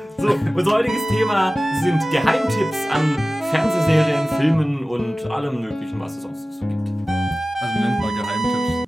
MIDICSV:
0, 0, Header, 1, 3, 480
1, 0, Start_track
1, 0, Tempo, 689655
1, 1247, Time_signature, 4, 2, 24, 8
1, 6157, End_track
2, 0, Start_track
2, 0, Title_t, "Harmonica"
2, 0, Program_c, 0, 22
2, 614, Note_on_c, 0, 83, 94
2, 921, Note_off_c, 0, 83, 0
2, 935, Note_on_c, 0, 79, 70
2, 1083, Note_off_c, 0, 79, 0
2, 1088, Note_on_c, 0, 81, 91
2, 1242, Note_off_c, 0, 81, 0
2, 1267, Note_on_c, 0, 79, 78
2, 1417, Note_on_c, 0, 71, 89
2, 1428, Note_off_c, 0, 79, 0
2, 1567, Note_off_c, 0, 71, 0
2, 1581, Note_on_c, 0, 76, 82
2, 1729, Note_on_c, 0, 71, 82
2, 1739, Note_off_c, 0, 76, 0
2, 1883, Note_off_c, 0, 71, 0
2, 1891, Note_on_c, 0, 67, 90
2, 2044, Note_off_c, 0, 67, 0
2, 2047, Note_on_c, 0, 62, 57
2, 2047, Note_on_c, 0, 66, 57
2, 2047, Note_on_c, 0, 69, 81
2, 2091, Note_off_c, 0, 66, 0
2, 2102, Note_off_c, 0, 62, 0
2, 2202, Note_off_c, 0, 69, 0
2, 2204, Note_on_c, 0, 67, 83
2, 2371, Note_on_c, 0, 64, 106
2, 2381, Note_off_c, 0, 67, 0
2, 3300, Note_off_c, 0, 64, 0
2, 4928, Note_on_c, 0, 79, 88
2, 5237, Note_off_c, 0, 79, 0
2, 5254, Note_on_c, 0, 79, 105
2, 5573, Note_on_c, 0, 83, 87
2, 5583, Note_off_c, 0, 79, 0
2, 5725, Note_off_c, 0, 83, 0
2, 5733, Note_on_c, 0, 83, 101
2, 6157, Note_off_c, 0, 83, 0
2, 6157, End_track
3, 0, Start_track
3, 0, Title_t, "Steel-string acoustic guitar"
3, 0, Program_c, 1, 25
3, 0, Note_on_c, 1, 45, 61
3, 0, Note_on_c, 1, 57, 59
3, 129, Note_on_c, 1, 61, 55
3, 252, Note_off_c, 1, 45, 0
3, 288, Note_on_c, 1, 45, 70
3, 606, Note_off_c, 1, 57, 0
3, 609, Note_on_c, 1, 57, 52
3, 735, Note_off_c, 1, 45, 0
3, 765, Note_on_c, 1, 45, 65
3, 1081, Note_off_c, 1, 61, 0
3, 1083, Note_on_c, 1, 61, 57
3, 1213, Note_off_c, 1, 45, 0
3, 1233, Note_on_c, 1, 45, 64
3, 1554, Note_off_c, 1, 57, 0
3, 1557, Note_on_c, 1, 57, 66
3, 1687, Note_off_c, 1, 45, 0
3, 1726, Note_on_c, 1, 45, 71
3, 2047, Note_off_c, 1, 61, 0
3, 2050, Note_on_c, 1, 61, 57
3, 2173, Note_off_c, 1, 45, 0
3, 2213, Note_on_c, 1, 45, 66
3, 2519, Note_off_c, 1, 57, 0
3, 2532, Note_on_c, 1, 57, 53
3, 2657, Note_off_c, 1, 45, 0
3, 2691, Note_on_c, 1, 45, 73
3, 2996, Note_off_c, 1, 61, 0
3, 3005, Note_on_c, 1, 61, 52
3, 3135, Note_off_c, 1, 45, 0
3, 3148, Note_off_c, 1, 61, 0
3, 3151, Note_off_c, 1, 57, 0
3, 3160, Note_on_c, 1, 45, 60
3, 3475, Note_on_c, 1, 57, 63
3, 3610, Note_off_c, 1, 45, 0
3, 3650, Note_on_c, 1, 45, 64
3, 3971, Note_on_c, 1, 61, 58
3, 4095, Note_off_c, 1, 45, 0
3, 4129, Note_on_c, 1, 45, 68
3, 4438, Note_off_c, 1, 57, 0
3, 4574, Note_off_c, 1, 45, 0
3, 4604, Note_on_c, 1, 44, 60
3, 4921, Note_off_c, 1, 44, 0
3, 4926, Note_on_c, 1, 42, 60
3, 5071, Note_off_c, 1, 61, 0
3, 5084, Note_off_c, 1, 42, 0
3, 5087, Note_on_c, 1, 40, 59
3, 5399, Note_on_c, 1, 56, 60
3, 5533, Note_off_c, 1, 40, 0
3, 5556, Note_on_c, 1, 40, 65
3, 5876, Note_on_c, 1, 59, 56
3, 6008, Note_off_c, 1, 40, 0
3, 6043, Note_on_c, 1, 40, 70
3, 6157, Note_off_c, 1, 40, 0
3, 6157, Note_off_c, 1, 56, 0
3, 6157, Note_off_c, 1, 59, 0
3, 6157, End_track
0, 0, End_of_file